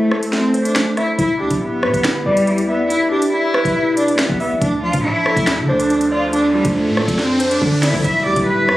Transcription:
0.00 0.30 A3 medium
0.00 0.33 A3 medium
0.00 0.76 E4 medium
0.00 0.12 A4 medium
0.00 0.54 C5 medium
0.00 0.33 E5 medium
0.12 1.19 A4 medium
0.12 cross-stick medium
0.23 closed hi-hat medium
0.33 0.75 A3 medium
0.33 0.63 C4 medium
0.33 snare medium
0.54 1.19 C5 medium
0.54 closed hi-hat medium
0.65 0.95 D4 medium
0.65 closed hi-hat medium
0.76 1.19 A3 medium
0.76 finger snap loud
0.76 snare loud
0.97 1.14 E4 medium
0.97 1.19 E5 medium
0.97 cross-stick medium
0.97 closed hi-hat medium
1.19 1.42 E1 loud
1.19 1.60 E4 medium
1.19 1.36 E4 medium
1.19 kick loud
1.19 closed hi-hat medium
1.40 1.50 E2 loud
1.40 1.57 D4 medium
1.40 2.47 G4 medium
1.50 1.84 D1 loud
1.50 kick medium
1.50 closed hi-hat medium
1.62 2.22 B3 medium
1.62 2.03 E4 medium
1.83 1.93 B2 loud
1.83 2.90 B4 medium
1.83 cross-stick loud
1.94 2.25 G1 loud
1.94 kick medium
1.94 closed hi-hat medium
2.04 2.46 E4 medium
2.04 finger snap medium
2.04 snare loud
2.26 2.98 E2 loud
2.26 2.66 G3 medium
2.26 3.33 D5 medium
2.37 closed hi-hat medium
2.47 2.89 E4 medium
2.47 closed hi-hat medium
2.58 closed hi-hat medium
2.69 2.86 B3 medium
2.69 3.76 E5 medium
2.90 3.32 E4 medium
2.90 3.07 E4 medium
2.90 closed hi-hat medium
3.12 3.28 D4 medium
3.12 4.19 G4 medium
3.22 closed hi-hat medium
3.33 3.93 E4 medium
3.33 3.75 E4 medium
3.54 4.62 B4 medium
3.54 cross-stick loud
3.65 4.27 E1 loud
3.65 kick medium
3.65 closed hi-hat medium
3.76 4.18 E4 loud
3.97 4.14 D4 medium
3.97 4.62 D5 medium
3.97 closed hi-hat medium
4.08 closed hi-hat medium
4.19 4.59 B3 medium
4.19 4.62 E4 medium
4.19 finger snap loud
4.19 snare loud
4.29 4.52 E2 loud
4.29 kick medium
4.40 4.62 E5 medium
4.40 open hi-hat medium
4.51 4.61 G1 loud
4.62 4.92 D2 loud
4.62 5.03 D4 loud
4.62 4.78 D4 medium
4.62 kick loud
4.62 closed hi-hat medium
4.62 riser medium
4.83 5.90 F3 medium
4.83 5.00 F4 medium
4.93 5.14 A2 loud
4.93 kick medium
4.93 closed hi-hat medium
5.04 5.46 D4 medium
5.04 5.65 E4 medium
5.26 6.33 A4 medium
5.26 cross-stick loud
5.37 5.59 D2 loud
5.37 kick medium
5.37 closed hi-hat medium
5.47 5.89 D4 medium
5.47 finger snap loud
5.47 snare loud
5.58 5.68 D3 loud
5.69 6.61 D2 loud
5.69 6.09 D4 medium
5.69 6.76 C5 medium
5.80 closed hi-hat medium
5.90 6.32 D4 medium
5.90 closed hi-hat medium
6.01 closed hi-hat medium
6.12 6.29 F4 medium
6.12 7.19 D5 medium
6.33 6.75 D4 loud
6.33 6.50 D4 medium
6.33 closed hi-hat medium
6.54 6.71 G3 medium
6.54 7.62 F4 medium
6.65 6.88 D2 loud
6.65 kick loud
6.65 closed hi-hat medium
6.76 7.16 A3 medium
6.76 7.18 D4 medium
6.87 7.07 A2 loud
6.97 8.04 A4 medium
6.97 cross-stick loud
7.08 7.59 F2 loud
7.08 kick medium
7.08 closed hi-hat medium
7.19 7.49 C4 medium
7.19 7.60 D4 medium
7.19 snare medium
7.40 8.04 C5 medium
7.40 closed hi-hat medium
7.51 7.81 D4 medium
7.51 closed hi-hat medium
7.62 7.92 D3 loud
7.62 8.04 D4 medium
7.62 kick medium
7.83 8.00 E4 medium
7.83 8.04 D5 medium
7.83 snare medium
7.83 closed hi-hat medium
7.94 8.04 D3 loud
7.94 kick medium
8.04 8.27 E1 loud
8.04 8.77 D3 medium
8.04 8.77 G3 medium
8.04 8.77 B3 medium
8.04 8.77 E4 medium
8.04 8.46 E4 loud
8.04 8.21 E5 medium
8.04 kick loud
8.04 closed hi-hat medium
8.04 impact medium
8.26 8.36 E2 loud
8.26 8.77 G4 medium
8.26 8.43 D5 medium
8.36 8.70 D1 loud
8.36 kick medium
8.36 closed hi-hat medium
8.47 8.77 E4 medium
8.47 8.77 B4 medium
8.69 8.77 B2 medium
8.69 8.77 B4 medium
8.69 cross-stick loud

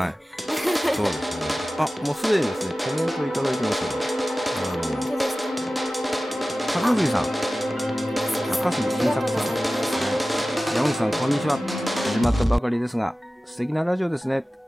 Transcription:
0.39 12.20 C4 medium
0.39 12.20 G4 medium
0.39 6.27 A4 medium
0.39 6.27 B4 medium
0.39 kick loud
0.39 closed hi-hat medium
0.48 snare medium
0.57 kick medium
0.57 closed hi-hat medium
0.67 snare medium
0.75 snare loud
0.75 open hi-hat medium
0.85 snare medium
0.94 kick medium
0.94 closed hi-hat medium
1.04 snare soft
1.13 closed hi-hat medium
1.22 snare medium
1.31 closed hi-hat medium
1.41 snare medium
1.50 snare loud
1.50 closed hi-hat medium
1.60 snare medium
1.68 closed hi-hat medium
1.78 kick medium
1.87 closed hi-hat medium
1.97 kick medium
2.05 closed hi-hat medium
2.24 snare loud
2.24 closed hi-hat medium
2.34 closed hi-hat soft
2.42 snare medium
2.42 closed hi-hat medium
2.61 kick loud
2.61 closed hi-hat medium
2.71 kick medium
2.79 snare soft
2.79 closed hi-hat medium
2.89 closed hi-hat soft
2.98 closed hi-hat medium
3.08 snare medium
3.35 kick loud
3.35 closed hi-hat medium
3.45 snare medium
3.53 kick medium
3.53 closed hi-hat medium
3.63 snare medium
3.72 snare loud
3.72 open hi-hat medium
3.82 snare medium
3.90 kick medium
3.90 closed hi-hat medium
4.00 snare soft
4.09 closed hi-hat medium
4.19 snare medium
4.27 closed hi-hat medium
4.37 snare medium
4.46 snare loud
4.46 closed hi-hat medium
4.56 snare medium
4.64 closed hi-hat medium
4.74 kick loud
4.83 closed hi-hat medium
4.93 kick loud
5.02 closed hi-hat medium
5.20 snare loud
5.20 closed hi-hat medium
5.30 closed hi-hat soft
5.39 snare medium
5.39 closed hi-hat medium
5.57 kick loud
5.57 closed hi-hat medium
5.67 kick medium
5.76 snare soft
5.76 closed hi-hat medium
5.86 closed hi-hat soft
5.94 closed hi-hat medium
6.04 snare medium
6.13 snare loud
6.13 closed hi-hat medium
6.31 12.20 A2 medium
6.31 12.20 E4 medium
6.31 12.20 C5 medium
6.31 kick loud
6.31 closed hi-hat medium
6.41 snare medium
6.50 kick medium
6.50 closed hi-hat medium
6.60 snare medium
6.68 snare loud
6.68 open hi-hat medium
6.78 snare medium
6.87 kick medium
6.87 closed hi-hat medium
6.97 snare soft
7.06 closed hi-hat medium
7.15 snare medium
7.24 closed hi-hat medium
7.34 snare medium
7.43 snare loud
7.43 closed hi-hat medium
7.52 snare medium
7.61 closed hi-hat medium
7.71 kick medium
7.79 closed hi-hat medium
7.89 kick medium
7.98 closed hi-hat medium
8.16 snare loud
8.16 closed hi-hat medium
8.26 closed hi-hat soft
8.35 snare medium
8.35 closed hi-hat medium
8.53 kick loud
8.53 closed hi-hat medium
8.63 kick medium
8.72 snare soft
8.72 closed hi-hat medium
8.82 closed hi-hat soft
8.90 closed hi-hat medium
9.00 snare medium
9.27 kick loud
9.27 closed hi-hat medium
9.27 riser medium
9.37 snare medium
9.46 kick medium
9.46 closed hi-hat medium
9.56 snare medium
9.64 snare loud
9.64 open hi-hat medium
9.74 snare medium
9.83 snare loud
9.83 open hi-hat medium
9.93 snare medium
9.93 open hi-hat medium
10.01 snare loud
10.01 open hi-hat medium
10.11 snare medium
10.20 snare loud
10.20 open hi-hat medium
10.30 snare medium
10.30 open hi-hat medium
10.34 snare medium
10.34 open hi-hat medium
10.38 snare loud
10.38 closed hi-hat medium
10.48 snare medium
10.57 snare loud
10.57 open hi-hat medium
10.67 snare loud
10.67 open hi-hat medium
10.76 snare loud
10.76 open hi-hat medium
10.85 snare loud
10.85 open hi-hat medium
10.94 closed hi-hat medium
11.13 snare loud
11.13 closed hi-hat medium
11.22 closed hi-hat soft
11.31 snare soft
11.31 closed hi-hat medium
11.50 closed hi-hat medium
11.68 snare soft
11.68 closed hi-hat medium
11.78 closed hi-hat soft
11.87 snare loud
11.87 open hi-hat medium
11.96 snare loud
11.96 open hi-hat medium
12.05 snare loud
12.05 open hi-hat medium
12.24 12.33 A1 loud
12.24 12.58 B3 medium
12.24 12.58 C4 medium
12.24 12.58 G4 medium
12.24 12.58 A4 loud
12.24 kick loud
12.24 closed hi-hat medium
12.24 crash medium
12.24 sub drop medium
12.34 snare medium
12.42 12.58 A1 loud
12.42 kick loud
12.42 closed hi-hat medium
12.52 snare medium

